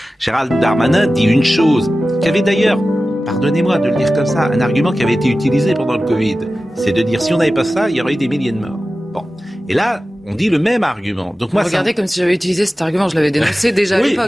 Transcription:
0.50 0.78 E3 loud
0.50 2.22 E3 medium
0.50 5.65 G3 medium
0.50 3.92 B3 medium
0.50 0.78 B3 medium
0.50 0.81 E4 medium
0.50 2.22 G4 medium
0.50 0.79 G4 loud
0.50 0.81 E5 loud
0.82 1.10 E3 medium
0.82 1.11 B3 medium
0.82 0.93 C4 medium
0.82 1.11 G4 medium
0.82 0.92 C5 medium
0.94 1.35 B3 medium
0.94 1.34 B4 medium
1.14 1.89 E3 medium
1.14 1.89 B3 medium
1.14 1.90 G4 medium
1.59 1.78 A3 medium
1.59 1.78 A4 medium
1.80 1.99 G3 medium
1.80 1.99 G4 medium
2.01 2.21 B3 medium
2.01 2.20 B4 medium
2.23 5.65 D3 medium
2.23 2.79 G3 loud
2.23 2.79 D4 medium
2.23 2.54 D4 medium
2.23 5.65 G4 medium
2.23 2.79 B4 loud
2.23 2.53 D5 medium
2.56 2.66 B3 medium
2.56 2.65 B4 medium
2.66 3.07 A3 medium
2.66 3.07 A4 medium
2.87 3.25 G3 medium
2.87 3.25 D4 medium
2.87 3.25 B4 medium
3.30 3.86 G3 medium
3.30 3.72 B3 medium
3.30 3.87 D4 medium
3.30 3.72 B4 medium
3.30 3.87 B4 medium
3.74 3.94 D4 medium
3.74 3.93 D5 medium
3.96 4.24 D3 loud
3.96 5.67 A3 medium
3.96 4.24 A3 medium
3.96 4.27 D4 medium
3.96 4.24 G4 loud
3.96 4.26 D5 loud
4.27 4.56 D3 medium
4.27 4.56 A3 medium
4.27 4.38 C4 medium
4.27 4.56 G4 medium
4.27 4.38 C5 medium
4.39 4.80 B3 medium
4.39 4.80 B4 medium
4.60 5.34 D3 medium
4.60 5.35 A3 medium
4.60 5.35 G4 medium
5.04 5.23 A3 medium
5.04 5.23 A4 medium
5.26 5.45 G3 medium
5.26 5.45 G4 medium
5.47 5.66 B3 medium
5.47 5.66 B4 medium
5.68 7.40 D#3 medium
5.68 7.40 F#3 medium
5.68 7.39 B3 medium
5.68 6.00 D#4 medium
5.68 7.39 F#4 medium
5.68 5.99 D#5 medium
6.01 6.11 B3 medium
6.01 6.11 B4 medium
6.12 6.53 A3 medium
6.12 6.52 A4 medium
6.77 7.18 B3 medium
6.77 7.17 B4 medium
7.19 7.39 D#4 medium
7.19 7.38 D#5 medium
7.41 10.50 E3 medium
7.41 10.50 G3 medium
7.41 10.50 B3 medium
7.41 8.67 E4 medium
7.41 10.50 G4 medium

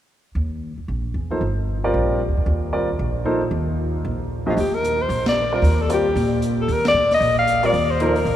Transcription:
0.35 0.75 D#2 medium
0.78 muted upright bass stroke soft
0.88 1.13 A#1 medium
1.14 1.39 E2 medium
1.31 1.40 F3 soft
1.31 1.40 A#3 soft
1.31 1.41 D#4 soft
1.31 1.41 A4 soft
1.31 1.41 C5 medium
1.41 1.91 G1 medium
1.84 2.19 G3 medium
1.84 2.19 C4 medium
1.84 2.19 F4 medium
1.84 2.19 A#4 medium
1.84 2.19 D5 medium
1.94 2.27 A#1 medium
2.28 2.36 D#2 soft
2.37 2.45 E2 medium
2.46 2.97 D#2 medium
2.73 2.88 G3 medium
2.73 2.88 C4 soft
2.73 2.87 F4 soft
2.73 2.88 A#4 medium
2.73 2.87 D5 medium
2.99 3.50 A#1 medium
3.25 3.40 F3 medium
3.25 3.40 A#3 medium
3.25 3.40 D#4 medium
3.25 3.40 A4 medium
3.25 3.40 C5 medium
3.51 4.02 D#2 medium
4.05 4.55 A#1 medium
4.46 4.56 F2 medium
4.46 4.56 A3 soft
4.46 4.56 D4 medium
4.46 4.54 F4 medium
4.46 4.57 G4 medium
4.46 4.57 C5 medium
4.46 4.57 D#5 medium
4.57 5.07 D#2 medium
4.57 4.76 G4 medium
4.57 open hi-hat soft
4.74 5.03 A#4 medium
4.84 closed hi-hat soft
5.01 5.27 C5 medium
5.09 5.60 A#1 medium
5.09 open hi-hat soft
5.26 5.52 D5 medium
5.26 snare medium
5.26 ride medium
5.52 5.62 G3 medium
5.52 5.62 C4 soft
5.52 5.62 F4 soft
5.52 5.62 A#4 medium
5.52 5.83 A#4 medium
5.52 5.62 D5 medium
5.62 6.12 D#2 medium
5.62 open hi-hat soft
5.82 5.91 A4 medium
5.89 6.03 G3 medium
5.89 6.04 C4 soft
5.89 6.04 F4 soft
5.89 6.40 G4 medium
5.89 6.03 A#4 soft
5.89 6.04 D5 medium
5.89 closed hi-hat soft
6.16 6.65 A#2 medium
6.16 open hi-hat soft
6.42 closed hi-hat soft
6.61 6.75 A4 medium
6.68 6.92 D#2 medium
6.68 open hi-hat soft
6.73 6.86 A#4 medium
6.85 7.10 D5 medium
6.85 snare medium
6.85 ride medium
6.94 7.18 A#2 medium
7.11 7.37 D#5 medium
7.11 snare soft
7.11 open hi-hat soft
7.21 7.70 A#1 medium
7.21 open hi-hat soft
7.38 7.67 F5 medium
7.47 closed hi-hat soft
7.63 7.72 G3 medium
7.63 7.72 C4 medium
7.63 7.73 F4 medium
7.63 7.72 A#4 medium
7.63 7.72 D5 medium
7.63 7.92 D5 medium
7.63 open hi-hat soft
7.73 8.23 D#2 medium
7.73 open hi-hat soft
7.91 8.04 C5 medium
8.00 8.14 F3 medium
8.00 8.14 A#3 medium
8.00 8.14 D#4 medium
8.00 8.14 A4 medium
8.00 8.36 A#4 medium
8.00 8.14 C5 medium
8.00 closed hi-hat soft
8.16 open hi-hat soft
8.25 8.36 A#1 medium
8.25 open hi-hat soft

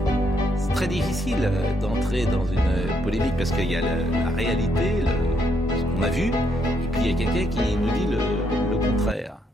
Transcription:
0.00 2.58 G1 medium
0.00 2.57 G3 medium
0.00 2.22 B3 medium
0.00 2.53 B3 medium
0.00 2.53 D4 medium
0.00 2.22 G4 medium
0.00 2.53 D5 medium
0.00 0.65 B5 medium
0.06 0.62 G1 medium
0.06 0.62 G2 medium
0.06 0.15 B3 medium
0.06 0.15 G4 medium
0.06 0.14 D5 medium
0.06 1.90 F#5 medium
0.06 taiko medium
0.38 0.46 B3 soft
0.38 0.46 G4 soft
0.38 0.46 D5 medium
0.69 1.24 G1 medium
0.69 1.25 G2 medium
0.69 0.78 B3 medium
0.69 0.77 G4 soft
0.69 0.77 D5 medium
0.69 taiko low medium
1.00 1.09 B3 soft
1.00 1.08 G4 medium
1.00 1.08 D5 soft
1.00 taiko low soft
1.31 1.87 G1 medium
1.31 1.87 G2 medium
1.31 1.40 B3 medium
1.31 1.40 G4 soft
1.31 1.39 D5 soft
1.62 1.71 B3 soft
1.62 1.71 G4 soft
1.62 1.70 D5 soft
1.94 2.49 G1 medium
1.94 2.49 G2 medium
1.94 2.02 B3 soft
1.94 2.02 G4 soft
1.94 2.02 D5 soft
2.25 2.34 B3 soft
2.25 2.33 G4 soft
2.25 2.34 D5 soft
2.25 taiko low medium
2.56 7.59 E1 medium
2.56 3.12 E1 medium
2.56 3.12 E2 medium
2.56 7.57 G#3 medium
2.56 7.52 B3 medium
2.56 2.64 B3 medium
2.56 7.57 E4 medium
2.56 7.53 G#4 medium
2.56 2.65 G#4 medium
2.56 7.56 B4 medium
2.56 2.65 E5 medium
2.56 taiko medium
2.87 2.95 B3 medium
2.87 2.96 G#4 soft
2.87 2.97 E5 medium
3.19 3.74 E1 medium
3.19 3.74 E2 medium
3.19 3.27 B3 medium
3.19 3.27 G#4 soft
3.19 3.28 E5 medium
3.19 taiko low medium
3.50 3.59 B3 soft
3.50 3.58 G#4 medium
3.50 3.59 E5 soft
3.50 taiko low soft
3.81 4.37 E1 medium
3.81 4.37 E2 medium
3.81 3.90 B3 medium
3.81 3.90 G#4 medium
3.81 3.90 E5 soft
4.12 4.21 B3 soft
4.12 4.21 G#4 medium
4.12 4.20 E5 medium
4.43 4.99 E1 medium
4.43 4.99 E2 medium
4.43 4.53 B3 medium
4.43 4.53 G#4 soft
4.43 4.52 E5 medium
4.75 4.84 B3 medium
4.75 4.83 G#4 medium
4.75 4.83 E5 medium
4.75 taiko low medium
5.06 5.62 E1 medium
5.06 5.62 E2 medium
5.06 5.15 B3 medium
5.06 5.14 G#4 medium
5.06 5.14 E5 medium
5.06 taiko medium
5.38 5.46 B3 medium
5.38 5.46 G#4 medium
5.38 5.46 E5 medium
5.69 6.24 E1 medium
5.69 6.24 E2 medium
5.69 5.78 B3 medium
5.69 5.78 G#4 medium
5.69 5.77 E5 medium
6.00 6.08 B3 medium
6.00 6.09 G#4 medium
6.00 6.09 E5 medium
6.31 6.87 E1 medium
6.31 6.87 E2 medium
6.31 6.40 B3 medium
6.31 6.40 G#4 medium
6.31 6.40 E5 medium
6.63 6.71 B3 medium
6.63 6.71 G#4 medium
6.63 6.72 E5 medium
6.94 7.50 E1 medium
6.94 7.49 E2 medium
6.94 7.03 B3 medium
6.94 7.03 G#4 medium
6.94 7.03 E5 medium
7.26 7.34 B3 medium
7.26 7.34 G#4 medium
7.26 7.34 E5 medium
7.56 8.12 G#1 medium
7.56 9.11 G#1 medium
7.56 8.12 G#2 medium
7.56 9.11 G#3 medium
7.56 9.11 B3 medium
7.56 7.65 B3 medium
7.56 9.11 B3 medium
7.56 9.11 D#4 medium
7.56 7.64 G#4 medium
7.56 9.11 G#4 medium
7.56 9.11 B4 medium
7.56 7.66 D#5 medium
7.56 taiko medium
7.88 7.97 B3 medium
7.88 7.96 G#4 medium
7.88 7.97 D#5 medium
8.19 8.75 G#1 medium
8.19 8.74 G#2 medium
8.19 8.28 B3 medium
8.19 8.27 G#4 medium
8.19 8.28 D#5 medium
8.50 8.58 B3 medium
8.50 8.58 G#4 medium
8.50 8.59 D#5 soft
8.81 9.11 G#1 medium
8.81 9.11 G#2 medium
8.81 8.90 B3 medium
8.81 8.89 G#4 medium
8.81 8.90 D#5 medium

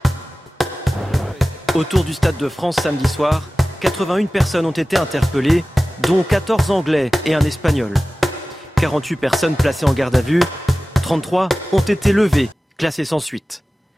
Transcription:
0.05 cajon bass medium
0.19 cajon slap soft
0.33 cajon slap soft
0.46 cajon slap soft
0.60 cajon slap medium
0.73 cajon slap soft
0.87 cajon bass medium
1.01 cajon slap soft
1.14 cajon bass medium
1.28 cajon slap soft
1.41 cajon bass medium
1.55 cajon slap soft
1.69 cajon slap medium
1.83 cajon slap soft
1.96 cajon bass medium
2.10 cajon slap soft
2.23 cajon bass medium
2.37 cajon slap soft
2.51 cajon slap soft
2.63 cajon slap soft
2.78 cajon slap medium
2.91 cajon slap soft
3.04 cajon bass medium
3.18 cajon slap soft
3.32 cajon bass medium
3.46 cajon slap soft
3.59 cajon bass medium
3.73 cajon slap soft
3.86 cajon slap medium
4.00 cajon slap soft
4.14 cajon slap soft
4.27 cajon slap soft
4.40 cajon bass medium
4.54 cajon slap soft
4.67 cajon slap soft
4.81 cajon slap soft
4.96 cajon slap medium
5.09 cajon slap soft
5.22 cajon bass medium
5.36 cajon slap soft
5.50 cajon bass medium
5.64 cajon slap soft
5.77 cajon bass medium
5.91 cajon slap soft
6.04 cajon slap loud
6.17 cajon slap soft
6.31 cajon bass medium
6.45 cajon slap soft
6.59 cajon bass loud
6.72 cajon slap soft
6.86 cajon slap soft
6.99 cajon slap soft
7.13 cajon slap medium
7.27 cajon slap soft
7.41 cajon bass medium
7.55 cajon slap soft
7.68 cajon bass medium
7.82 cajon slap soft
7.96 cajon bass medium
8.09 cajon slap soft
8.23 cajon slap loud
8.36 cajon slap soft
8.51 cajon slap soft
8.64 cajon slap soft
8.77 cajon bass loud
8.91 cajon slap soft
9.05 cajon slap soft
9.19 cajon slap soft
9.33 cajon slap loud
9.46 cajon slap soft
9.59 cajon bass medium
9.73 cajon slap soft
9.87 cajon bass medium
10.01 cajon slap soft
10.14 cajon bass medium
10.28 cajon slap soft
10.41 cajon slap medium
10.55 cajon slap soft
10.69 cajon bass medium
10.82 cajon slap soft
10.96 cajon bass loud
11.10 cajon slap soft
11.23 cajon slap soft
11.36 cajon slap soft
11.51 cajon slap loud
11.64 cajon slap soft
11.78 cajon bass medium
11.91 cajon slap soft
12.05 cajon bass medium
12.19 cajon slap soft
12.33 cajon bass medium
12.46 cajon slap soft

